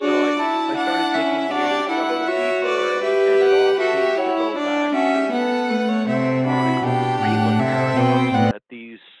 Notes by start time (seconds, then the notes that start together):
0.01 D4 F#4 D5
0.39 E4 A5
0.77 D4 F#5
1.14 C#4 E5
1.51 D4 F#4 D5
1.71 G4
1.89 E4 A4 F#5
2.08 B4
2.27 F#4 C#5 E5
2.65 B4 D5
3.04 G4 E5
3.42 F#5
3.79 F#4 A4 E5
3.99 G4
4.18 E4 F#4 C#5
4.37 E4
4.56 D4 D5
4.94 C#4 F#4 E5
5.13 G4
5.32 B3 A4 F#5
5.70 A3 B4
5.89 C#5
6.07 C3 C4 A4 E5
6.46 D4 F#4 B5
6.66 E4
6.84 B2 D4 G4 G5
7.22 A2 F#5
7.59 C3 C4 A4 E5
7.97 B2 B4 G5
8.16 C5
8.34 A2 B3 D5 F#5